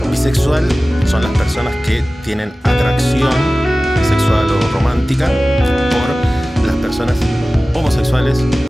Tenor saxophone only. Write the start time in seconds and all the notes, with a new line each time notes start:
2.67 B3
3.00 C#4
3.21 D4
3.33 E4
3.65 F#4
3.98 E4
5.22 C4
5.27 C#4
5.60 B3